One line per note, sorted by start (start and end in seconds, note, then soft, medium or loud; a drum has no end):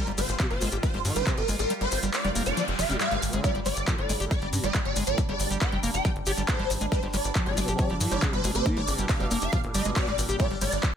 0.00 3.43 G3 medium
0.00 3.46 F4 medium
0.07 0.14 G1 medium
0.07 0.12 G3 medium
0.07 closed hi-hat soft
0.18 0.25 G1 loud
0.18 0.21 G3 loud
0.18 0.35 C5 loud
0.18 open hi-hat loud
0.18 maracas loud
0.29 0.36 G1 medium
0.29 closed hi-hat medium
0.29 maracas soft
0.39 0.47 F3 medium
0.39 kick loud
0.39 clap loud
0.39 closed hi-hat medium
0.39 maracas soft
0.51 0.57 G1 medium
0.51 0.68 C5 medium
0.51 closed hi-hat soft
0.61 0.68 G1 loud
0.61 0.69 G#3 medium
0.61 open hi-hat medium
0.61 maracas medium
0.71 0.79 G1 loud
0.71 0.77 G4 medium
0.71 closed hi-hat medium
0.71 maracas soft
0.83 1.00 C5 loud
0.83 kick loud
0.83 closed hi-hat medium
0.83 maracas soft
0.94 1.01 G1 medium
0.94 0.99 G3 medium
0.94 closed hi-hat soft
1.05 1.12 G2 loud
1.05 open hi-hat loud
1.05 maracas medium
1.16 1.23 G1 loud
1.16 1.23 G3 medium
1.16 1.27 C5 medium
1.16 closed hi-hat medium
1.16 maracas soft
1.27 1.32 F3 medium
1.27 kick loud
1.27 clap loud
1.27 closed hi-hat medium
1.27 maracas soft
1.37 1.44 G1 medium
1.37 1.49 A#4 medium
1.37 closed hi-hat soft
1.48 1.55 G1 loud
1.48 1.56 G#3 medium
1.48 open hi-hat medium
1.48 maracas medium
1.59 1.66 G#1 loud
1.59 1.71 A#4 medium
1.59 closed hi-hat medium
1.59 maracas soft
1.70 1.73 G3 medium
1.70 closed hi-hat medium
1.70 noise sweep medium
1.70 maracas soft
1.81 1.88 G1 medium
1.81 1.86 G3 medium
1.81 1.98 C5 loud
1.81 closed hi-hat soft
1.91 1.99 G1 loud
1.91 open hi-hat loud
1.91 maracas medium
2.03 2.10 G1 medium
2.03 2.10 G3 medium
2.03 closed hi-hat medium
2.03 maracas medium
2.13 2.31 D5 loud
2.13 clap loud
2.13 closed hi-hat medium
2.13 maracas soft
2.24 2.31 F1 medium
2.24 2.30 G3 loud
2.24 closed hi-hat soft
2.35 2.42 F1 loud
2.35 2.43 A#3 loud
2.35 open hi-hat medium
2.35 maracas medium
2.46 2.53 F1 medium
2.46 2.63 D5 medium
2.46 closed hi-hat medium
2.46 maracas medium
2.57 2.62 F3 loud
2.57 closed hi-hat medium
2.57 maracas soft
2.68 2.75 F1 medium
2.68 closed hi-hat soft
2.79 2.86 F1 loud
2.79 2.84 F3 loud
2.79 2.90 F5 medium
2.79 open hi-hat loud
2.79 maracas medium
2.90 2.97 F1 loud
2.90 2.97 G3 medium
2.90 closed hi-hat medium
2.90 maracas soft
3.00 3.08 G3 medium
3.00 3.24 F5 loud
3.00 clap loud
3.00 closed hi-hat medium
3.00 maracas soft
3.11 3.18 G1 medium
3.11 3.17 G#3 medium
3.11 clap soft
3.11 closed hi-hat soft
3.22 3.29 G1 loud
3.22 open hi-hat medium
3.22 maracas loud
3.33 3.40 G1 medium
3.33 3.41 G#3 medium
3.33 closed hi-hat medium
3.33 maracas medium
3.44 3.52 G3 loud
3.44 10.94 G3 medium
3.44 10.42 D4 medium
3.44 3.56 D5 loud
3.44 kick loud
3.44 closed hi-hat medium
3.44 maracas soft
3.55 3.62 G1 medium
3.55 3.60 G3 medium
3.55 closed hi-hat soft
3.66 3.73 G1 medium
3.66 3.69 G3 loud
3.66 3.83 D5 medium
3.66 open hi-hat loud
3.66 maracas medium
3.76 3.83 G1 medium
3.76 closed hi-hat medium
3.76 maracas medium
3.87 3.95 F3 medium
3.87 kick loud
3.87 clap loud
3.87 closed hi-hat medium
3.87 maracas soft
3.98 4.05 G1 medium
3.98 4.16 D5 loud
3.98 closed hi-hat soft
4.09 4.16 G1 loud
4.09 4.12 G#3 loud
4.09 open hi-hat medium
4.09 maracas medium
4.20 4.27 G1 medium
4.20 4.25 G4 medium
4.20 closed hi-hat medium
4.20 maracas medium
4.31 4.48 D5 loud
4.31 kick loud
4.31 closed hi-hat medium
4.31 maracas soft
4.42 4.49 G1 medium
4.42 4.47 G3 medium
4.42 closed hi-hat soft
4.53 4.60 G2 loud
4.53 open hi-hat loud
4.53 maracas medium
4.64 4.70 G1 medium
4.64 4.71 G3 medium
4.64 4.75 D#5 medium
4.64 closed hi-hat medium
4.64 maracas medium
4.74 4.80 F3 medium
4.74 kick loud
4.74 clap loud
4.74 closed hi-hat medium
4.74 maracas soft
4.85 4.92 G1 medium
4.85 4.97 D5 medium
4.85 closed hi-hat soft
4.96 5.03 G1 loud
4.96 5.04 G#3 medium
4.96 open hi-hat medium
4.96 maracas loud
5.07 5.14 G#1 medium
5.07 5.19 D5 medium
5.07 closed hi-hat medium
5.07 maracas medium
5.18 5.21 G3 medium
5.18 kick loud
5.18 closed hi-hat medium
5.18 maracas soft
5.29 5.36 G1 medium
5.29 5.34 G3 medium
5.29 5.46 D5 medium
5.29 closed hi-hat soft
5.39 5.47 G1 loud
5.39 open hi-hat loud
5.39 maracas loud
5.51 5.57 G1 medium
5.51 5.58 G3 medium
5.51 closed hi-hat medium
5.51 maracas medium
5.61 5.79 G5 loud
5.61 kick loud
5.61 clap loud
5.61 closed hi-hat medium
5.61 maracas soft
5.72 5.79 F1 medium
5.72 5.77 G3 loud
5.72 closed hi-hat soft
5.83 5.90 F1 loud
5.83 5.91 A#3 loud
5.83 open hi-hat medium
5.83 maracas medium
5.94 6.01 F1 medium
5.94 6.11 G5 medium
5.94 closed hi-hat medium
5.94 maracas medium
6.05 6.10 F3 loud
6.05 kick loud
6.05 closed hi-hat medium
6.05 maracas soft
6.16 6.23 G1 medium
6.16 closed hi-hat soft
6.26 6.33 G1 loud
6.26 6.32 G4 loud
6.26 6.38 D5 medium
6.26 open hi-hat loud
6.26 maracas medium
6.37 6.44 G1 medium
6.37 6.43 G3 medium
6.37 closed hi-hat medium
6.37 maracas soft
6.48 6.71 C5 loud
6.48 kick loud
6.48 clap loud
6.48 closed hi-hat medium
6.48 maracas soft
6.59 6.66 G#1 medium
6.59 6.64 G3 loud
6.59 closed hi-hat soft
6.70 6.77 G#1 loud
6.70 open hi-hat medium
6.70 maracas loud
6.81 6.88 G#1 loud
6.81 6.86 G#3 loud
6.81 closed hi-hat medium
6.81 maracas medium
6.92 7.00 G3 loud
6.92 7.03 C5 loud
6.92 kick loud
6.92 closed hi-hat medium
6.92 maracas soft
7.03 7.10 G1 medium
7.03 7.08 G3 medium
7.03 closed hi-hat soft
7.13 7.20 G1 loud
7.13 7.17 G3 medium
7.13 7.31 D5 loud
7.13 open hi-hat loud
7.13 maracas medium
7.24 7.31 G1 medium
7.24 closed hi-hat medium
7.24 maracas medium
7.35 7.43 F3 medium
7.35 kick loud
7.35 clap loud
7.35 closed hi-hat medium
7.35 maracas soft
7.46 7.53 G1 medium
7.46 7.63 D5 loud
7.46 closed hi-hat soft
7.57 7.64 G1 loud
7.57 7.60 G#3 loud
7.57 open hi-hat loud
7.57 maracas medium
7.68 7.75 G1 medium
7.68 7.73 G4 medium
7.68 closed hi-hat medium
7.68 maracas medium
7.78 7.96 D5 loud
7.78 kick loud
7.78 closed hi-hat medium
7.78 maracas soft
7.90 7.97 G1 medium
7.90 7.95 G3 medium
7.90 closed hi-hat soft
8.01 8.07 G2 loud
8.01 open hi-hat loud
8.01 maracas medium
8.11 8.18 G1 loud
8.11 8.19 G3 medium
8.11 8.23 D5 medium
8.11 closed hi-hat medium
8.11 maracas medium
8.22 8.27 F3 medium
8.22 kick loud
8.22 clap loud
8.22 closed hi-hat medium
8.22 maracas soft
8.33 8.40 G1 medium
8.33 8.45 C5 medium
8.33 closed hi-hat soft
8.44 8.51 G1 loud
8.44 8.52 G#3 medium
8.44 open hi-hat medium
8.44 maracas loud
8.55 8.62 G#1 loud
8.55 8.66 C5 medium
8.55 closed hi-hat medium
8.55 maracas medium
8.66 8.69 G3 medium
8.66 kick loud
8.66 closed hi-hat medium
8.66 maracas soft
8.77 8.83 G1 medium
8.77 8.82 G3 medium
8.77 8.94 D5 medium
8.77 closed hi-hat soft
8.88 8.94 G1 loud
8.88 open hi-hat loud
8.88 maracas loud
8.98 9.05 G1 medium
8.98 9.06 G3 medium
8.98 closed hi-hat soft
8.98 maracas medium
9.09 9.26 F5 loud
9.09 kick loud
9.09 clap loud
9.09 closed hi-hat soft
9.09 maracas soft
9.20 9.27 F1 medium
9.20 9.25 G3 loud
9.20 closed hi-hat soft
9.31 9.38 F1 loud
9.31 9.39 A#3 loud
9.31 open hi-hat loud
9.31 maracas medium
9.42 9.49 F1 medium
9.42 9.59 F5 loud
9.42 closed hi-hat medium
9.42 maracas medium
9.53 9.58 F3 loud
9.53 kick loud
9.53 closed hi-hat medium
9.53 maracas soft
9.64 9.70 G1 medium
9.64 closed hi-hat soft
9.74 9.81 G1 medium
9.74 9.82 G3 loud
9.74 9.86 D#5 medium
9.74 open hi-hat loud
9.74 maracas loud
9.85 9.92 G1 loud
9.85 9.90 G#3 loud
9.85 closed hi-hat medium
9.85 maracas medium
9.96 10.19 D5 loud
9.96 kick loud
9.96 clap loud
9.96 closed hi-hat medium
9.96 maracas soft
10.07 10.14 G#1 medium
10.07 10.12 G#3 medium
10.07 clap soft
10.07 closed hi-hat soft
10.18 10.25 G#1 loud
10.18 open hi-hat medium
10.18 maracas loud
10.29 10.36 G#1 loud
10.29 10.36 G4 loud
10.29 closed hi-hat soft
10.29 maracas medium
10.39 10.47 G3 loud
10.39 10.94 F4 medium
10.39 10.51 D5 loud
10.39 kick loud
10.39 closed hi-hat soft
10.39 maracas soft
10.51 10.57 G1 medium
10.51 10.56 G3 medium
10.51 closed hi-hat soft
10.61 10.68 G1 medium
10.61 10.64 G3 loud
10.61 10.79 D5 loud
10.61 open hi-hat loud
10.61 ride medium
10.61 maracas loud
10.72 10.79 G1 medium
10.72 closed hi-hat medium
10.72 maracas medium
10.83 10.91 F3 medium
10.83 kick loud
10.83 clap loud
10.83 closed hi-hat soft
10.83 maracas soft